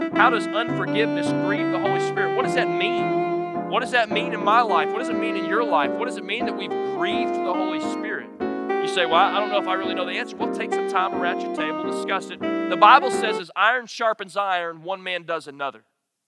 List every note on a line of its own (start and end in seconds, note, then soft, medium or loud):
0.01 0.07 E4 medium
0.11 0.40 F3 medium
0.11 0.41 G3 medium
0.11 0.41 A3 medium
0.11 0.41 C4 medium
0.11 0.41 E4 medium
0.15 0.81 E4 medium
0.68 1.17 D3 medium
0.68 1.17 G3 medium
0.68 1.17 B3 medium
0.68 1.17 C4 medium
0.68 1.17 E4 medium
0.87 1.53 D4 medium
1.26 1.74 D3 medium
1.26 1.74 G3 medium
1.26 1.75 B3 medium
1.26 1.75 C4 medium
1.26 1.75 E4 medium
1.57 1.83 E4 medium
1.84 2.32 D3 medium
1.84 2.32 G3 medium
1.84 2.32 B3 medium
1.84 2.32 C4 medium
1.84 2.32 E4 medium
1.84 2.11 G4 loud
2.17 2.45 G4 medium
2.41 2.90 E3 medium
2.41 2.89 F3 medium
2.41 2.89 G#3 medium
2.41 2.89 B3 medium
2.41 2.90 D4 medium
2.41 3.85 F4 loud
2.97 3.46 E3 medium
2.97 3.46 F3 medium
2.97 3.46 G#3 medium
2.97 3.46 B3 medium
2.97 3.46 D4 medium
3.54 4.03 F3 medium
3.54 4.03 G#3 medium
3.54 4.03 B3 medium
3.54 4.04 D4 medium
3.54 4.03 F4 medium
3.82 4.09 F5 medium
4.11 4.40 F3 medium
4.11 4.40 G#3 medium
4.11 4.39 B3 medium
4.11 4.39 D4 medium
4.11 4.39 E4 medium
4.11 4.38 D5 medium
4.40 5.01 G3 medium
4.40 5.01 A3 medium
4.40 5.01 B3 medium
4.40 5.01 D4 medium
4.40 5.01 E4 medium
4.69 5.01 G4 medium
4.99 5.59 E4 medium
5.10 5.72 G3 medium
5.10 5.72 A3 medium
5.10 5.72 B3 medium
5.10 5.72 D4 medium
5.10 5.72 E4 medium
5.57 6.13 D4 medium
5.82 6.31 G3 medium
5.82 6.31 A3 medium
5.82 6.31 B3 medium
5.82 6.31 D4 medium
5.82 6.32 F#4 medium
6.40 7.01 G#3 medium
6.40 7.01 A#3 medium
6.40 7.01 C4 medium
6.40 7.01 D#4 medium
6.40 7.01 F4 medium
6.70 6.98 G4 medium
6.97 7.53 F4 medium
7.11 7.72 G#3 medium
7.11 7.72 A#3 medium
7.11 7.72 C4 medium
7.11 7.72 D#4 medium
7.11 7.73 F4 medium
7.53 8.07 D#4 medium
7.82 8.31 G#3 medium
7.82 8.31 A#3 medium
7.82 8.32 C4 medium
7.82 8.32 D#4 medium
7.82 8.32 F4 medium
8.40 9.01 A3 medium
8.40 9.01 B3 medium
8.40 9.01 C#4 medium
8.40 9.01 E4 medium
8.40 9.02 F#4 loud
8.70 9.01 G4 medium
9.00 9.58 F#4 medium
9.11 9.72 A3 medium
9.11 9.72 B3 medium
9.11 9.73 C#4 medium
9.11 9.73 E4 medium
9.11 9.73 F#4 medium
9.57 10.13 E4 medium
9.84 10.32 A3 medium
9.84 10.32 B3 medium
9.84 10.32 C#4 medium
9.84 10.33 E4 medium
9.84 10.33 F#4 medium
10.40 11.01 G3 medium
10.40 11.01 A#3 medium
10.40 11.01 C4 medium
10.40 11.01 D#4 medium
10.40 11.02 F4 medium
10.72 11.00 G4 medium
10.99 11.56 F4 medium
11.12 11.73 G3 medium
11.12 11.73 A#3 medium
11.12 11.73 C4 medium
11.12 11.73 D#4 medium
11.12 11.74 G4 medium
11.57 12.10 D#4 medium
11.83 12.32 G3 medium
11.83 12.32 A#3 medium
11.83 12.32 C4 medium
11.83 12.32 D#4 medium
11.83 12.32 G4 medium
12.40 13.01 G3 medium
12.40 13.02 A3 medium
12.40 13.02 B3 medium
12.40 13.02 D4 medium
12.40 13.02 E4 medium
12.40 13.03 E4 medium
13.01 13.27 G4 medium
13.12 13.41 G3 medium
13.12 13.41 A3 medium
13.12 13.41 B3 medium
13.12 13.41 D4 medium
13.12 13.41 F#4 medium
13.27 13.41 A4 medium